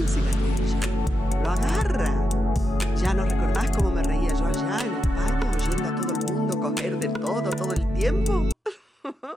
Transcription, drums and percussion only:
0.08 closed hi-hat
0.33 closed hi-hat
0.57 closed hi-hat
0.82 clap, closed hi-hat
1.07 kick, closed hi-hat
1.32 closed hi-hat
1.45 cross-stick
1.56 closed hi-hat
1.63 closed hi-hat
1.69 closed hi-hat
1.75 closed hi-hat
1.81 kick, closed hi-hat
2.06 closed hi-hat
2.31 closed hi-hat
2.56 kick, open hi-hat
2.80 clap, closed hi-hat
3.05 kick, closed hi-hat
3.30 closed hi-hat
3.55 cross-stick, closed hi-hat
3.61 closed hi-hat
3.67 closed hi-hat
3.73 closed hi-hat
3.80 kick, closed hi-hat
4.04 closed hi-hat
4.29 closed hi-hat
4.54 closed hi-hat
4.78 clap, closed hi-hat
5.03 kick, closed hi-hat
5.28 closed hi-hat
5.42 cross-stick
5.53 closed hi-hat
5.59 closed hi-hat
5.66 closed hi-hat
5.72 closed hi-hat
5.78 closed hi-hat
6.03 closed hi-hat
6.09 closed hi-hat
6.15 closed hi-hat
6.21 closed hi-hat
6.28 closed hi-hat
6.52 closed hi-hat
6.77 clap, closed hi-hat
7.02 closed hi-hat
7.15 cross-stick
7.27 closed hi-hat
7.52 cross-stick, closed hi-hat
7.58 closed hi-hat
7.64 closed hi-hat
7.70 closed hi-hat
7.76 kick, closed hi-hat
8.01 closed hi-hat
8.26 closed hi-hat

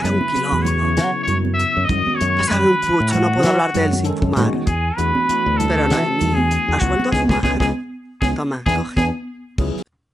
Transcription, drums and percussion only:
0.05 closed hi-hat
0.21 high conga
0.36 closed hi-hat
0.65 closed hi-hat, low conga
0.97 snare, closed hi-hat
1.27 closed hi-hat, low conga
1.45 high conga
1.59 closed hi-hat
1.89 kick, closed hi-hat, low conga
2.07 high conga
2.21 closed hi-hat
2.52 closed hi-hat
2.82 closed hi-hat
3.13 closed hi-hat, low conga
3.43 snare, closed hi-hat
3.74 closed hi-hat, low conga
3.93 high conga
4.04 closed hi-hat
4.22 kick
4.36 snare, closed hi-hat, low conga
4.54 high conga
4.67 kick, closed hi-hat
4.98 closed hi-hat
5.15 high conga
5.29 closed hi-hat
5.60 closed hi-hat, low conga
5.90 snare, closed hi-hat
6.21 closed hi-hat, low conga
6.38 high conga
6.51 closed hi-hat
6.82 kick, closed hi-hat, low conga
7.00 high conga
7.13 kick, snare, high conga
7.29 kick, snare, high conga
7.43 kick, snare, high conga
7.60 kick, snare, high conga
8.22 kick, snare, high conga
8.66 kick, snare, high conga
8.97 kick, snare, high conga
9.58 kick, crash
9.77 snare

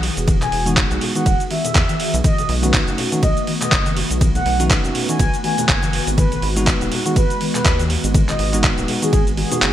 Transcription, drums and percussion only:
0.03 open hi-hat, high bongo
0.17 closed hi-hat, cabasa
0.28 kick, ride, high conga, cabasa
0.42 clap, closed hi-hat, low conga, cabasa
0.52 open hi-hat
0.66 closed hi-hat, high conga, cabasa
0.77 kick, clap, ride, cabasa
0.91 closed hi-hat, cabasa
1.01 open hi-hat, low conga
1.15 closed hi-hat, high conga, cabasa
1.26 kick, ride, cabasa
1.40 closed hi-hat, cabasa
1.51 open hi-hat, high bongo, high conga
1.65 closed hi-hat, low conga, cabasa
1.75 kick, clap, ride, cabasa
1.89 closed hi-hat, high conga, cabasa
2.00 open hi-hat
2.14 closed hi-hat, cabasa
2.24 kick, ride, high conga, cabasa
2.38 closed hi-hat, low conga, cabasa
2.49 open hi-hat
2.63 closed hi-hat, high bongo, high conga, cabasa
2.74 kick, clap, ride, cabasa
2.88 closed hi-hat, cabasa
2.98 open hi-hat, low conga
3.12 closed hi-hat, high conga, cabasa
3.23 kick, ride, cabasa
3.37 closed hi-hat, cabasa
3.47 open hi-hat, high conga
3.61 clap, closed hi-hat, low conga, cabasa
3.72 kick, clap, ride, cabasa
3.86 closed hi-hat, high conga, cabasa
3.97 open hi-hat, high bongo
4.11 closed hi-hat, cabasa
4.21 kick, ride, high conga, cabasa
4.35 closed hi-hat, low conga, cabasa
4.46 open hi-hat
4.60 closed hi-hat, high conga, cabasa
4.70 kick, clap, ride, cabasa
4.84 closed hi-hat, cabasa
4.95 open hi-hat, low conga
5.09 closed hi-hat, high conga, cabasa
5.19 kick, ride, cabasa
5.34 closed hi-hat, cabasa
5.44 open hi-hat, high bongo, high conga
5.58 closed hi-hat, low conga, cabasa
5.69 kick, clap, ride, cabasa
5.83 closed hi-hat, high conga, cabasa
5.93 open hi-hat
6.07 closed hi-hat, cabasa
6.18 kick, ride, high conga, cabasa
6.32 closed hi-hat, low conga, cabasa
6.42 open hi-hat
6.56 closed hi-hat, high bongo, high conga, cabasa
6.67 kick, clap, ride, cabasa
6.81 closed hi-hat, cabasa
6.92 open hi-hat, low conga
7.06 closed hi-hat, high conga, cabasa
7.16 kick, ride, cabasa
7.30 closed hi-hat, cabasa
7.41 open hi-hat, high conga
7.55 clap, closed hi-hat, low conga, cabasa
7.65 kick, clap, ride, cabasa
7.79 closed hi-hat, high conga, cabasa
7.90 open hi-hat, high bongo
8.04 closed hi-hat, cabasa
8.14 kick, ride, high conga, cabasa
8.29 clap, closed hi-hat, low conga, cabasa
8.39 open hi-hat
8.53 closed hi-hat, high bongo, high conga, cabasa
8.64 kick, clap, ride, cabasa
8.78 closed hi-hat, cabasa
8.88 open hi-hat, low conga
9.02 closed hi-hat, high conga, cabasa
9.13 kick, ride, cabasa
9.27 closed hi-hat, cabasa
9.37 open hi-hat, high bongo, high conga
9.52 closed hi-hat, low conga, cabasa
9.62 clap, ride, cabasa

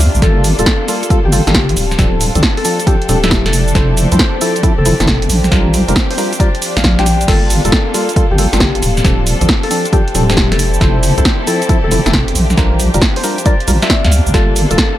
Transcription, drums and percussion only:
0.00 open hi-hat, shaker
0.15 shaker
0.22 kick, snare, closed hi-hat, shaker
0.44 open hi-hat, shaker
0.59 closed hi-hat, shaker
0.66 kick, snare, shaker
0.88 open hi-hat, shaker
1.03 closed hi-hat, shaker
1.10 kick, closed hi-hat, shaker
1.33 open hi-hat, shaker
1.47 snare, closed hi-hat, shaker
1.54 kick, snare, shaker
1.69 closed hi-hat
1.77 open hi-hat, shaker
1.91 snare, shaker
1.99 kick, snare, closed hi-hat, shaker
2.21 open hi-hat, shaker
2.35 closed hi-hat, shaker
2.43 kick, snare, shaker
2.57 open hi-hat
2.65 open hi-hat, shaker
2.80 closed hi-hat, shaker
2.87 kick, closed hi-hat, shaker
3.02 closed hi-hat
3.09 open hi-hat, shaker
3.24 snare, closed hi-hat, shaker
3.31 kick, snare, shaker
3.46 snare, closed hi-hat
3.53 open hi-hat, shaker
3.68 shaker
3.75 kick, snare, closed hi-hat, shaker
3.97 open hi-hat, shaker
4.12 closed hi-hat, shaker
4.19 kick, snare, shaker
4.41 open hi-hat, shaker
4.56 closed hi-hat, shaker
4.63 kick, closed hi-hat, shaker
4.86 open hi-hat, shaker
5.00 snare, closed hi-hat, shaker
5.07 kick, snare, shaker
5.22 closed hi-hat
5.30 open hi-hat, shaker
5.44 snare, shaker
5.52 kick, snare, closed hi-hat, shaker
5.74 open hi-hat, shaker
5.89 closed hi-hat, shaker
5.96 kick, snare, shaker
6.11 open hi-hat
6.18 open hi-hat, shaker
6.33 closed hi-hat, shaker
6.40 kick, closed hi-hat, shaker
6.55 closed hi-hat
6.62 open hi-hat, shaker
6.77 snare, closed hi-hat, shaker
6.84 kick, snare, shaker
6.99 snare, closed hi-hat
7.06 open hi-hat, shaker
7.21 closed hi-hat, shaker
7.28 kick, snare, closed hi-hat, crash, shaker
7.50 open hi-hat, shaker
7.65 closed hi-hat, shaker
7.72 kick, snare, shaker
7.94 open hi-hat, shaker
8.09 closed hi-hat, shaker
8.16 kick, closed hi-hat, shaker
8.38 open hi-hat, shaker
8.53 snare, closed hi-hat, shaker
8.60 kick, snare, shaker
8.75 closed hi-hat
8.83 open hi-hat, shaker
8.97 snare, shaker
9.04 kick, snare, closed hi-hat, shaker
9.27 open hi-hat, shaker
9.41 closed hi-hat, shaker
9.49 kick, snare, shaker
9.63 open hi-hat
9.71 open hi-hat, shaker
9.86 closed hi-hat, shaker
9.93 kick, closed hi-hat, shaker
10.08 closed hi-hat
10.15 open hi-hat, shaker
10.30 snare, closed hi-hat, shaker
10.37 kick, snare, shaker
10.52 snare, closed hi-hat
10.59 open hi-hat, shaker
10.74 shaker
10.81 kick, snare, closed hi-hat, shaker
11.03 open hi-hat, shaker
11.18 closed hi-hat, shaker
11.25 kick, snare, shaker
11.47 open hi-hat, shaker
11.62 closed hi-hat, shaker
11.69 kick, closed hi-hat, shaker
11.91 open hi-hat, shaker
12.06 snare, closed hi-hat, shaker
12.13 kick, snare, shaker
12.28 closed hi-hat
12.35 open hi-hat, shaker
12.50 snare, shaker
12.57 kick, snare, closed hi-hat, shaker
12.80 open hi-hat, shaker
12.94 closed hi-hat, shaker
13.02 kick, snare, shaker
13.16 open hi-hat
13.24 open hi-hat, shaker
13.38 closed hi-hat, shaker
13.46 kick, closed hi-hat, shaker
13.60 closed hi-hat
13.68 open hi-hat, shaker
13.82 snare, closed hi-hat, shaker
13.90 kick, snare, shaker
14.04 snare, closed hi-hat
14.12 open hi-hat, shaker
14.27 shaker
14.34 kick, snare, closed hi-hat, shaker
14.56 open hi-hat, shaker
14.71 closed hi-hat, shaker
14.78 kick, snare, shaker

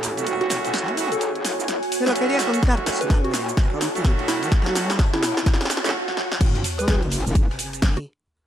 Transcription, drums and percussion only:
0.03 open hi-hat, shaker
0.17 closed hi-hat, shaker
0.27 closed hi-hat, shaker
0.41 closed hi-hat
0.50 snare, open hi-hat, shaker
0.65 closed hi-hat, shaker
0.74 snare, closed hi-hat, shaker
0.88 closed hi-hat
0.97 open hi-hat, shaker
1.12 closed hi-hat, shaker
1.21 closed hi-hat, shaker
1.35 closed hi-hat
1.45 snare, open hi-hat, shaker
1.60 shaker
1.68 snare, closed hi-hat, shaker
1.83 open hi-hat
1.92 open hi-hat, shaker
2.06 snare, closed hi-hat, shaker
2.16 closed hi-hat, shaker
2.30 closed hi-hat
2.39 snare, open hi-hat, shaker
2.54 closed hi-hat, shaker
2.63 kick, snare, closed hi-hat, shaker
2.77 closed hi-hat
2.86 snare, open hi-hat, shaker
3.01 closed hi-hat, shaker
3.10 kick, snare, closed hi-hat, shaker
3.24 closed hi-hat
3.34 snare, open hi-hat, shaker
3.49 shaker
3.57 kick, snare, closed hi-hat, shaker
3.81 snare, open hi-hat, shaker
3.95 closed hi-hat, shaker
4.05 kick, snare, closed hi-hat, shaker
4.19 closed hi-hat
4.28 snare, open hi-hat, shaker
4.43 closed hi-hat, shaker
4.52 kick, snare, closed hi-hat, shaker
4.66 snare, closed hi-hat
4.75 snare, open hi-hat, shaker
4.90 snare, closed hi-hat, shaker
4.99 kick, snare, closed hi-hat, shaker
5.13 snare, closed hi-hat
5.23 snare, open hi-hat, shaker
5.37 snare, shaker
5.46 kick, snare, closed hi-hat, shaker
5.54 snare
5.61 snare, open hi-hat
5.65 snare
5.70 snare, open hi-hat, shaker
5.77 snare
5.84 snare, closed hi-hat, shaker
5.89 snare
6.08 snare
6.17 snare
6.32 snare
6.41 kick, closed hi-hat, crash, ride, shaker
6.55 snare, closed hi-hat
6.64 snare, closed hi-hat, open hi-hat, shaker
6.79 closed hi-hat, shaker
6.87 kick, snare, closed hi-hat, ride, shaker
7.02 closed hi-hat
7.12 open hi-hat, shaker
7.27 shaker
7.35 kick, closed hi-hat, ride, shaker
7.50 snare
7.59 closed hi-hat, open hi-hat, shaker
7.73 closed hi-hat, shaker
7.82 kick, snare, closed hi-hat, ride, shaker
7.96 snare, closed hi-hat

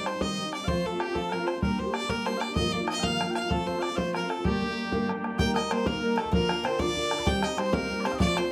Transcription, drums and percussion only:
0.06 bodhran
0.21 bodhran
0.53 bodhran
0.67 bodhran
0.85 bodhran
1.00 bodhran
1.15 bodhran
1.32 bodhran
1.48 bodhran
1.62 bodhran
1.79 bodhran
1.94 bodhran
2.09 bodhran
2.26 bodhran
2.41 bodhran
2.56 bodhran
2.73 bodhran
2.88 bodhran
3.03 bodhran
3.21 bodhran
3.35 bodhran
3.50 bodhran
3.68 bodhran
3.83 bodhran
3.98 bodhran
4.15 bodhran
4.30 bodhran
4.45 bodhran
4.62 bodhran
4.92 bodhran
5.09 bodhran
5.24 bodhran
5.39 bodhran
5.56 bodhran
5.71 bodhran
5.86 bodhran
5.95 bodhran
6.18 bodhran
6.25 bodhran
6.33 bodhran
6.49 bodhran
6.65 bodhran
6.79 bodhran
6.88 bodhran
6.97 bodhran
7.11 bodhran
7.19 bodhran
7.27 bodhran
7.43 bodhran
7.58 bodhran
7.73 bodhran
7.82 bodhran
7.90 bodhran
8.05 bodhran
8.13 bodhran
8.20 bodhran
8.37 bodhran

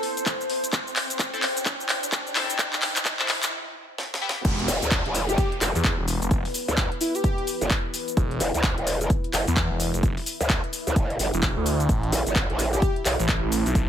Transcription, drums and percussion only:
0.03 open hi-hat
0.17 closed hi-hat, shaker
0.26 kick, clap, closed hi-hat, shaker
0.41 shaker
0.50 open hi-hat
0.64 closed hi-hat, shaker
0.73 kick, clap, closed hi-hat, shaker
0.87 shaker
0.96 clap, open hi-hat
1.10 closed hi-hat, shaker
1.19 kick, clap, closed hi-hat, shaker
1.34 shaker
1.43 clap, open hi-hat
1.57 closed hi-hat, shaker
1.66 kick, clap, closed hi-hat, shaker
1.80 shaker
1.89 clap, open hi-hat
2.03 closed hi-hat, shaker
2.12 kick, clap, closed hi-hat, shaker
2.27 shaker
2.36 clap, open hi-hat
2.50 closed hi-hat, shaker
2.59 kick, clap, closed hi-hat, shaker
2.73 clap, shaker
2.82 clap, open hi-hat
2.96 clap, closed hi-hat, shaker
3.05 kick, clap, closed hi-hat, shaker
3.19 clap, shaker
3.29 clap, open hi-hat
3.43 clap, closed hi-hat, shaker
3.98 snare
4.14 snare
4.29 snare
4.45 kick, closed hi-hat, crash, shaker
4.59 closed hi-hat
4.68 open hi-hat, shaker
4.82 closed hi-hat, shaker
4.91 kick, clap, closed hi-hat, shaker
5.06 closed hi-hat
5.15 open hi-hat, shaker
5.29 closed hi-hat, shaker
5.38 kick, closed hi-hat, shaker
5.52 closed hi-hat
5.61 clap, open hi-hat, shaker
5.75 closed hi-hat, shaker
5.84 kick, clap, closed hi-hat, shaker
6.08 open hi-hat, shaker
6.22 closed hi-hat, shaker
6.31 kick, closed hi-hat, shaker
6.45 open hi-hat
6.54 open hi-hat, shaker
6.68 closed hi-hat, shaker
6.77 kick, clap, closed hi-hat, shaker
6.92 closed hi-hat
7.01 open hi-hat, shaker
7.15 closed hi-hat, shaker
7.24 kick, closed hi-hat, shaker
7.38 closed hi-hat
7.47 open hi-hat, shaker
7.61 closed hi-hat, shaker
7.70 kick, clap, closed hi-hat, shaker
7.94 open hi-hat, shaker
8.08 closed hi-hat, shaker
8.17 kick, closed hi-hat, shaker
8.31 closed hi-hat
8.40 open hi-hat, shaker
8.54 closed hi-hat, shaker
8.63 kick, clap, closed hi-hat, shaker
8.78 closed hi-hat
8.87 open hi-hat, shaker
9.01 closed hi-hat, shaker
9.10 kick, closed hi-hat, shaker
9.24 closed hi-hat
9.33 clap, open hi-hat, shaker
9.48 closed hi-hat, shaker
9.57 kick, clap, closed hi-hat, shaker
9.80 open hi-hat, shaker
9.94 closed hi-hat, shaker
10.03 kick, closed hi-hat, shaker
10.17 open hi-hat
10.26 open hi-hat, shaker
10.41 closed hi-hat, shaker
10.50 kick, clap, closed hi-hat, shaker
10.64 closed hi-hat
10.73 open hi-hat, shaker
10.87 closed hi-hat, shaker
10.96 kick, closed hi-hat, shaker
11.10 closed hi-hat
11.19 open hi-hat, shaker
11.34 closed hi-hat, shaker
11.43 kick, clap, closed hi-hat, shaker
11.66 open hi-hat, shaker
11.80 closed hi-hat, shaker
11.89 kick, closed hi-hat, shaker
12.03 closed hi-hat
12.12 open hi-hat, shaker
12.27 closed hi-hat, shaker
12.36 kick, clap, closed hi-hat, shaker
12.50 closed hi-hat
12.59 open hi-hat, shaker
12.73 closed hi-hat, shaker
12.82 kick, closed hi-hat, shaker
12.96 closed hi-hat
13.05 clap, open hi-hat, shaker
13.20 closed hi-hat, shaker
13.29 kick, clap, closed hi-hat, shaker
13.52 open hi-hat, shaker
13.66 closed hi-hat, shaker
13.75 kick, closed hi-hat, shaker

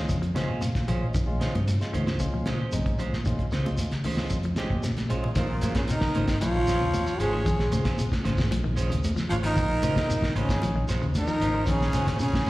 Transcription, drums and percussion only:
0.09 kick, closed hi-hat, shekere
0.23 closed hi-hat
0.36 snare, closed hi-hat, high conga, shekere
0.62 closed hi-hat, high conga, shekere
0.75 kick, snare, closed hi-hat, high conga
0.88 closed hi-hat, low conga, shekere
1.14 kick, closed hi-hat, low conga, shekere
1.29 high conga
1.41 snare, closed hi-hat, shekere
1.55 closed hi-hat, high conga
1.68 closed hi-hat, high conga, low conga, shekere
1.81 snare, closed hi-hat
1.94 closed hi-hat, high conga, low conga, shekere
2.07 snare, closed hi-hat
2.20 kick, closed hi-hat, shekere
2.46 snare, closed hi-hat, high conga, shekere
2.72 closed hi-hat, high conga, shekere
2.86 kick, closed hi-hat
2.98 closed hi-hat, low conga, shekere
3.13 snare, high conga
3.25 kick, closed hi-hat, shekere
3.39 kick, closed hi-hat
3.51 snare, closed hi-hat, shekere
3.66 closed hi-hat, high conga
3.78 closed hi-hat, high conga, low conga, shekere
3.91 snare, closed hi-hat
4.04 open hi-hat, high conga, low conga, shekere
4.17 snare
4.30 kick, closed hi-hat, shekere
4.43 closed hi-hat
4.56 snare, closed hi-hat, high conga, shekere
4.70 kick, high conga
4.83 snare, closed hi-hat, high conga, shekere
4.97 snare, closed hi-hat, high conga
5.09 closed hi-hat, shekere
5.24 low conga
5.35 kick, closed hi-hat, low conga, shekere
5.61 closed hi-hat, high conga, shekere
5.75 kick, snare, closed hi-hat, shekere
5.88 closed hi-hat, shekere
6.01 kick, snare
6.15 closed hi-hat, high conga, shekere
6.28 kick, snare, closed hi-hat, low conga, shekere
6.41 closed hi-hat, high conga, shekere
6.67 snare, closed hi-hat, shekere
6.81 shekere
6.94 closed hi-hat, high conga, low conga, shekere
7.07 shekere
7.20 closed hi-hat, shekere
7.35 high conga
7.46 kick, closed hi-hat, low conga, shekere
7.59 snare, high conga
7.72 closed hi-hat, high conga, shekere
7.85 kick, snare, closed hi-hat, shekere
7.98 closed hi-hat, shekere
8.12 kick, snare, high conga
8.25 snare, closed hi-hat, high conga, shekere
8.37 kick, snare, low conga, shekere
8.52 closed hi-hat, high conga, shekere
8.77 closed hi-hat, shekere
8.91 closed hi-hat, shekere
9.04 closed hi-hat, high conga, low conga, shekere
9.17 snare, shekere
9.30 closed hi-hat, high conga, shekere
9.44 closed hi-hat
9.57 kick, closed hi-hat, low conga, shekere
9.82 closed hi-hat, high conga, shekere
9.96 kick, snare, closed hi-hat, shekere
10.10 closed hi-hat, shekere
10.22 kick, snare
10.36 closed hi-hat, high conga, shekere
10.49 kick, snare, closed hi-hat, shekere
10.62 closed hi-hat, high conga, shekere
10.88 snare, closed hi-hat, shekere
11.02 shekere
11.15 closed hi-hat, high conga, low conga, shekere
11.27 shekere
11.41 closed hi-hat, shekere
11.66 kick, closed hi-hat, low conga, shekere
11.82 snare
11.93 closed hi-hat, high conga, shekere
12.07 kick, snare, closed hi-hat, shekere
12.19 closed hi-hat, shekere
12.33 kick, snare, high conga
12.46 high conga, shekere

